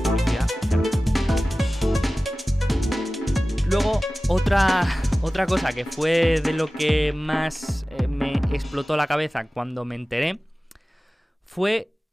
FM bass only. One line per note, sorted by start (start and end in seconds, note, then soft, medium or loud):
0.05 0.34 A1 loud
0.40 0.47 A1 medium
0.71 0.81 E2 medium
1.06 1.52 E1 loud
1.51 1.57 A1 medium
1.81 2.11 F#1 loud
2.17 2.23 F#1 medium
2.47 2.85 F#1 loud
2.83 2.89 C#2 loud
3.27 3.33 F#1 loud
3.58 3.87 F#1 loud
3.94 4.00 F#1 medium
4.24 4.61 F#1 loud
4.60 4.66 C#2 loud
5.04 5.10 F#1 loud